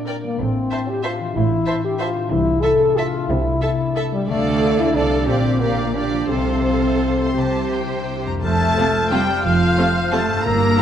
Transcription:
Already playing: A#2 G3 A#3 C4
0.07 D4 A#4 D5 G5
0.24 G3 A#3
0.39 A1 A2 C4
0.55 C4
0.71 E4 C5 E5 A5
0.88 D4 G4
1.03 E4 F4 C5 E5 A5
1.20 E3
1.35 A1 A2 E4
1.51 C4
1.66 E4 C5 E5 A5
1.84 D4 G4
1.99 E4 F4 C5 E5 A5
2.16 E3
2.30 C2 C3 E4
2.47 A3
2.62 E4 A4 E5 A5
2.80 D4
2.97 E4 F4 A4 E5 A5
3.14 C4
3.29 C2 C3 E4
3.45 A3
3.61 E4 A4 E5 A5
3.79 D4
3.95 E4 A4 E5 A5
4.12 G3 C4
4.28 D2 D3 A3 A4 D5 F5
4.44 A3
4.61 F4
4.79 E4
4.95 C2 C3 D4 F4 A4 D5 F5
5.12 D4
5.27 A#1 A#2 C4 G4 D5 F5
5.44 D4
5.60 A#3 F4 G4 D5 F5
5.79 E4
5.95 D4 F4 G4 D5 F5
6.13 F3
6.29 C2 C3 C4 A4 C5 F5
6.66 F4 F5
6.85 E4
7.03 F4
7.20 A3 C6
7.37 C2 C3 G4 C5 A5
7.71 E4 G5
7.90 D4
8.08 E4
8.25 F2 G3 A#5
8.30 C4
8.34 F4
8.39 A4
8.43 F1 A3 A4 C5 A5 F6
8.77 C3 A3 C4 F4
9.11 C3 G3 A3 C4 F4 G4 G5
9.44 F1 F3 F4 F5
9.77 C3 A3 C4 F4
10.11 C3 A3 C4 F4 A4 A5
10.28 G2
10.32 C4
10.37 E4
10.41 A#4 A#5
10.45 G1 G2 A#3 A#4 E6
10.78 A#3 C4 E4

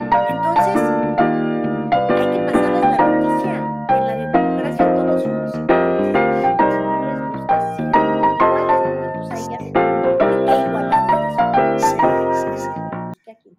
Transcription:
Already playing: C2 A4 D5 A5
0.12 D5 F5 A#5
0.29 A1
0.56 C2 D5 F5 A5
0.74 D2 A#3 D4 F4 A4 D5
1.03 D2
1.18 D#2 D#3 A#3 D#4 F4 G4 A#4 D5 F5
1.64 D2
1.92 C2 B4 D5 F5
2.09 G1 G2 B3 D4 F4 G4 D5
2.38 A1
2.53 B1 B3 D4 F4 G4 D5
2.82 D2 G5
2.98 D#2 D#3 C4 D4 F4 A#4 D5 F5 A#5
3.04 D#4
3.44 D2
3.89 C2 A#4 C5 G5
4.18 D#2
4.33 F2 C4 D#4 F4 A#4 C5 D#5 F5
4.63 D#2
4.79 F2 C4 D#4 F4 A4 A#4 C5 D#5 F5
4.85 A#4
5.07 A#4 C5 D#5
5.25 D2
5.54 D#2
5.69 F2 C4 F4 G4 A#4 D#5
5.99 G2
6.14 D2 C4 F4 G4 A#4 F5
6.44 A#1 G5
6.59 C2 C3 C4 D#4 G4 A#4 C5 D5 D#5 A#5
7.05 D2
7.34 C2
7.49 A#1 A#4 D#5 G5
7.79 D#2
7.93 D2 C4 D#4 G4 A#4 D#5 A#5
8.23 G1 A#5
8.40 F1 C4 F4 G4 A4 D#5 A5 C6
8.69 C5 D#5 A5
8.85 G1
9.14 A1
9.30 F1
9.59 G1
9.75 A1 C4 F4 G4 A4 F5
10.03 A#1 C5
10.20 C2 C3 C4 D#4 G4 A#4 D5 E5
10.26 E4
10.48 A#4 E5 G5
10.66 A#1
10.92 C2 A5
11.09 D2 D5 E5 A#5
11.38 A#1 F5
11.53 D2 C4 E4 G4 G5
11.58 A#4 E5
11.82 G1 A5
11.99 F1 C4 D#5 G5 A#5
12.03 F4 G4 A4 D#5
12.09 A#4
12.47 G1
12.76 A1
12.92 A#1

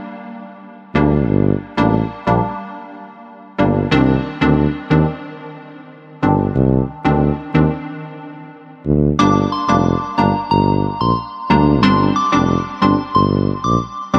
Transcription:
0.95 D2 G3 A#3 D4
1.28 G1
1.77 A1 G3 A#3 D4
2.27 A#1 G3 A#3 D4
3.58 G1 G3 A#3 D4
3.91 C2 D#3 C4 D4
4.41 D2 D#3 C4 D4
4.90 D#2 D#3 C4 D4
6.22 G1 D#3 C4 D4
6.55 C2
7.05 D2 D#3 C4 D4
7.54 D#2 D#3 C4 D4
8.86 D2
9.19 G1 G3 A#3 D4 D6
9.52 C6
9.68 F1 G3 A#3 D4 D6
10.18 G1 G3 A#3 D4 A#5
10.51 G1 A#5
11.00 A#1 C6
11.50 D2 G3 A#3 D4 A#5
11.83 G1 G3 C4 D4 C6
12.16 D6
12.32 F1 G3 C4 D4 D6
12.82 G1 G3 C4 D4 C6
13.15 G1 C6
13.64 A#1 D6
14.14 C2 G3 C4 D4 D6

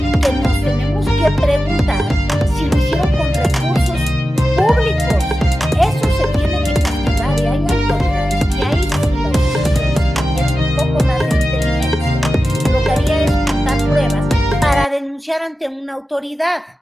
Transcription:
Already playing: G2 D3 A#3 C4
0.03 A#1 G3 F5
0.14 D2, kick
0.24 A#3 G5, clap
0.34 A#1
0.45 G1 G2 F5, kick
0.64 D3 D5
1.06 G1 G2 A#4
1.27 D3, cross-stick
1.38 G1 C5, kick
1.48 D5
1.69 G3 F5
1.79 G1, kick
1.89 A#3 G5
2.00 A#2, cross-stick
2.10 G1 G2 F5, kick
2.31 G2 D3 D5, clap
2.41 G1, kick
2.51 A#4
2.62 D2
2.72 C2 C3 C5, kick, closed hi-hat
2.93 D#3 D5, cross-stick
3.03 C2 D5, kick
3.14 C2 D#5
3.34 D#2 A#3 F5, closed hi-hat
3.45 C3, kick, closed hi-hat
3.50 closed hi-hat
3.55 C4 G5, clap
3.60 closed hi-hat
3.76 C2 C3 F5, kick
3.86 closed hi-hat
3.96 D#3 D#5
4.07 closed hi-hat
4.38 C2 C3 C5, closed hi-hat
4.58 C3 D#3 D#5, cross-stick
4.69 C2 D5, kick
4.79 D#5
4.89 D#2
5.00 C2 A#3 F5, closed hi-hat
5.10 C2, kick, closed hi-hat
5.20 C4 G5, closed hi-hat
5.31 cross-stick
5.41 C2 C3 F5, kick
5.52 closed hi-hat
5.61 D#2 D#3 D#5, clap, closed hi-hat
5.72 G2, kick, closed hi-hat
5.83 C5, open hi-hat
5.93 D#3
6.03 G1 G2 C5, kick, closed hi-hat
6.24 D3 D5, cross-stick
6.34 G1 D5, kick
6.45 D2 D#5
6.65 A#1 G3 F5, closed hi-hat
6.76 D2, kick, closed hi-hat
6.81 closed hi-hat
6.86 A#3 G5, clap, closed hi-hat
6.91 closed hi-hat
6.96 A#1
7.07 G1 G2 F5, kick
7.17 closed hi-hat
7.27 D3 D5
7.38 closed hi-hat
7.68 G1 G2 A#4, closed hi-hat
7.89 D3 F5, cross-stick
8.00 G1 C5, kick
8.11 D5
8.31 G3 F5, closed hi-hat
8.41 G1, kick, closed hi-hat
8.52 A#3 G5, closed hi-hat
8.62 A#2, cross-stick
8.72 G1 G2 F5, kick
8.83 closed hi-hat
8.89 G2 D3 D5, clap, closed hi-hat
8.96 closed hi-hat
9.03 G1, kick, closed hi-hat
9.14 A#4
9.24 D2
9.34 C2 C3 D#3 C4 G4 A#4 C5, kick, closed hi-hat, crash, impact
9.55 D#3 D5, cross-stick
9.65 C2 D5, kick, closed hi-hat
9.76 C2 D#5, closed hi-hat
9.96 C2 A#3 F5, kick, closed hi-hat
10.17 C4 G5, clap
10.38 C3 F5, closed hi-hat
10.48 closed hi-hat
10.58 D#3 D#5
10.79 D#2, closed hi-hat
10.89 C2
11.00 C2 C3 C5, kick, closed hi-hat
11.20 C3 D#3 D#5, cross-stick
11.31 C2 D5, kick, closed hi-hat
11.41 D#5, closed hi-hat
11.62 A#3 F5, closed hi-hat
11.82 D#2 C4 G5, closed hi-hat
11.93 cross-stick
12.03 C3 F5
12.08 C2
12.24 D#3 D#5, clap
12.34 G2, kick
12.45 C5, closed hi-hat, open hi-hat
12.50 closed hi-hat
12.55 D#3, closed hi-hat
12.60 closed hi-hat
12.65 G1 G2 F3 D4 C5, kick, closed hi-hat
12.86 D3 D5, cross-stick
12.96 G1 D5, kick, closed hi-hat
13.07 D2 D#5, closed hi-hat
13.27 G1 G3 F5, kick, closed hi-hat
13.48 A#3 G5, clap
13.69 G2 F5, closed hi-hat
13.79 closed hi-hat
13.89 D3 D5
14.10 closed hi-hat
14.30 G1 G2 A#4, kick, closed hi-hat
14.51 D3 F5, cross-stick
14.62 G1 C5, kick, closed hi-hat
14.72 D5, closed hi-hat

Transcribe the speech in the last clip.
que nos tenemos que preguntar si lo hicieron con recursos públicos. Eso se tiene que castigar y hay autoridades y ahí sí la oposición, si tuviera un poco más de inteligencia, lo que haría es juntar pruebas para denunciar ante una autoridad